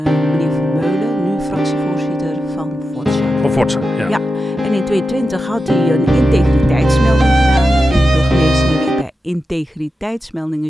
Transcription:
X:1
M:4/4
L:1/16
Q:1/4=80
K:Cm
V:1 name="Violin"
z16 | z16 | z4 c2 g2 f2 e2 e3 z |]
V:2 name="Steel-string acoustic guitar"
[C,E,CDG]4 [E,CDG]4 [E,CDG]8 | [F,,C,E,A,CA]4 [E,A,CA]4 [E,A,CA]6 [C,E,CDG]2 | [C,E,CDG]2 [E,CDG]2 [C,E,CDG]2 [E,CDG]3 [CDG] [E,CG]2 [C,E,CG]2 [E,CDG] [CDG] |]
V:3 name="Upright bass" clef=bass
z16 | z16 | C,,3 C,,6- C,, C,,4 z2 |]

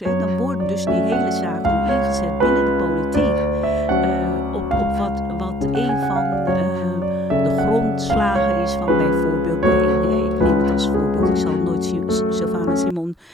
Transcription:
X:1
M:6/8
L:1/16
Q:3/8=75
K:F#m
V:1 name="Grand piano"
c4 d2 e2 f4 | ^e2 c4 B6 | d4 e2 f6 | ^e6- e f g f e d |
c4 d2 e2 f4 | ^e2 c4 B6 | c6 B4 G2 | F6 A,4 C2 |]
V:2 name="Grand piano"
F,,6 [A,CF]6 | C,,6 [G,C^E]6 | D,,6 [F,CF]6 | C,,6 [C,CG]6 |
F,,6 [C,CA]6 | C,,6 [^E,CG]6 | [D,,F,A,F]6 [C,,G,C^E]6 | [F,,A,C]12 |]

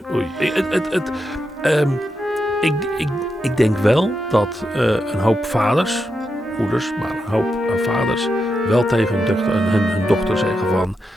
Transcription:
X:1
M:12/8
L:1/16
Q:3/8=66
K:Gphr
V:1 name="Pipe organ"
C2 E4 C2 D2 E F G2 A4 G2 F2 E D | C2 F4 E2 D4 C2 B,2 C D E6 | G2 B4 G2 =A2 B c d2 e4 d2 c2 B A |]
V:2 name="Pipe organ"
z24 | z24 | B,12 =A,6 ^F,6 |]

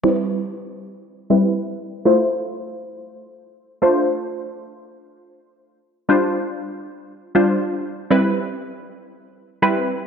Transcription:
X:1
M:4/4
L:1/8
Q:1/4=119
K:C
V:1 name="Synth stab"
[G,CEB]4- [G,CEB] [G,CEB]3 | [A,EFc]6- [A,EFc] [A,DFc]- | [A,DFc]6- [A,DFc] z | [G,DFc]4- [G,DFc] [G,DFc]3 |
[G,CEB]6 [G,CEB]2 |]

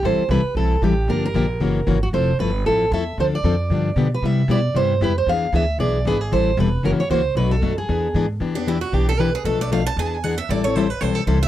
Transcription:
X:1
M:4/4
L:1/8
Q:"Swing" 1/4=230
K:Am
V:1 name="Steel-string acoustic guitar"
z8 | z8 | z8 | z8 |
z8 | z8 | z8 | z8 |
[K:Em] z D E F G A B ^G | A d =f a (3^g a g ^f e | d ^c =c B c A c e |]
V:2 name="Steel-string acoustic guitar"
c2 B2 A2 G2 | _B B6 ^F | c2 B2 A2 e2 | c d6 B |
e2 d2 c2 B c | f2 e2 d2 B ^G | c2 B2 ^A ^c =c2 | B A2 ^G4 z |
[K:Em] z8 | z8 | z8 |]
V:3 name="Steel-string acoustic guitar"
[E,G,CEA] z [E,G,CEA] z [E,G,CEA] z [E,G,CEA] z | [D,F,_B,DG] z [D,F,B,DG] z [^C,E,^A,^C^F] z [C,E,A,CF] z | [F,A,CEA] z [F,A,CEA] z [F,A,CEA] z [F,A,CEA] z | [D,F,CDA] z [D,F,CDA] z [D,F,B,DG] z [D,F,B,DG] z |
[C,G,B,EG] z [C,G,B,EG] z [C,G,B,EG] z [C,G,B,EG] z | [E,B,D^G] z [E,B,DG] z [E,B,DG] z [E,B,DG] z | [E,G,CEA] z [E,G,CEA] z [^C,E,^A,^C^F] z [C,E,A,CF] z | [B,,^F,A,D^F] z [B,,F,A,DF] z [E,B,D^G] z [E,B,DG] z |
[K:Em] [E,B,DG] [B,DG] [E,B,DG] z [E,B,DG] z [E,B,DG] z | [B,,=F,A,DA] [A,DA] [B,,F,A,DA] z [E,B,D^G] z [E,B,DG] z | [E,G,CEA] [CEA] [E,G,CEA] z [E,G,CEA] z [E,G,CEA] z |]
V:4 name="Upright bass" clef=bass
A,,, z C,, z B,,,2 A,,,2 | G,,,2 _B,,,2 ^F,,,2 ^G,,,2 | F,,,2 G,,,2 A,,,2 E,,2 | D,,2 F,,2 G,,2 B,,2 |
C,2 B,,2 G,,2 F,,2 | E,,2 D,,2 B,,,2 ^G,,,2 | A,,,2 E,,,2 ^F,,, z ^C,,2 | B,,,2 ^F,,2 E,,2 ^G,,2 |
[K:Em] E,,4 B,,,4 | B,,,4 E,,4 | A,,,4 B,,,2 C,,2 |]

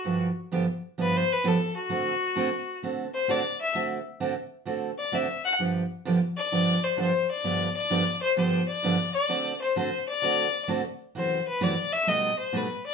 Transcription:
X:1
M:4/4
L:1/16
Q:"Swing" 1/4=130
K:Dmix
V:1 name="Fiddle"
F z6 z (3B2 c2 B2 A2 F2- | F8 z2 c2 d2 e2 | z8 z2 d2 e2 f2 | z6 d4 c2 c2 d2- |
d2 d4 c2 c2 d4 d2- | d2 c2 c2 d6 z4 | c2 B2 d2 e2 ^d2 c2 B2 =d2 |]
V:2 name="Steel-string acoustic guitar"
[G,,D,=F,B,DG]2 z2 [G,,D,F,B,DG]2 z2 [G,,D,F,B,DG]2 z2 [G,,D,F,B,DG]2 z2 | [D,A,CFA]2 z2 [D,A,CFA]2 z2 [D,A,CFA]2 z2 [D,A,CFA]2 z2 | [D,A,CFA]2 z2 [D,A,CFA]2 z2 [D,A,CFA]2 z2 [D,A,CFA]2 z2 | [G,,D,=F,B,DG]2 z2 [G,,D,F,B,DG]2 z2 [G,,D,F,B,DG]2 z2 [G,,D,F,B,DG]2 z2 |
[G,,D,=F,B,DG]2 z2 [G,,D,F,B,DG]2 z2 [G,,D,F,B,DG]2 z2 [G,,D,F,B,DG]2 z2 | [D,A,CFA]2 z2 [D,A,CFA]2 z2 [D,A,CFA]2 z2 [D,A,CFA]2 z2 | [F,,C,E,A,EF]2 z2 [F,,C,E,A,EF]2 z2 [B,,G,A,^DA]2 z2 [B,,G,A,DA]2 z2 |]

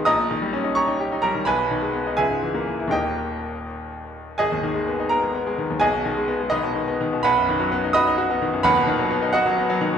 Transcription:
X:1
M:6/8
L:1/16
Q:3/8=85
K:G#m
V:1 name="Grand piano"
[dad']6 [cac']4 [Aa]2 | [Bgb]6 [Geg]6 | [=Gd=g]6 z6 | [Gdg]6 [Aa]6 |
[Gdg]6 [DBd]6 | [Bfb]6 [dbd']6 | [Bfb]6 [Fdf]6 |]
V:2 name="Grand piano" clef=bass
A,,, A,, D, =G, C D =G D G D G, D, | B,,, B,, D, G, B, D C,, G,, E, A, E, E | [D,,,D,,D,A,]12 | G,,, D,, D, G, B, D B, G, B, G, D, D,, |
B,,, B,, D, G, B, G, D, B,, D, B, D, B,, | B,,, F,, D, F, B, D F D F B, D, F,, | [D,,,D,,] B,, D, F, B, D B, F, B, F, D, B,, |]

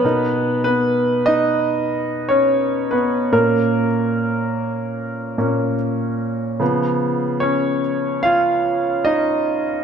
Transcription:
X:1
M:4/4
L:1/16
Q:1/4=73
K:B
V:1 name="Grand piano"
[B,B]3 [B,B]3 [Dd]4- [Dd] [Cc]3 [B,B]2 | A12 z4 | z4 [Cc]4 [^E^e]4 [Dd]4 |]
V:2 name="Grand piano"
[B,,DA]16 | [A,,A,C]2 z8 [A,,A,C]2 z4 | [C,^E,B,]6 z8 z2 |]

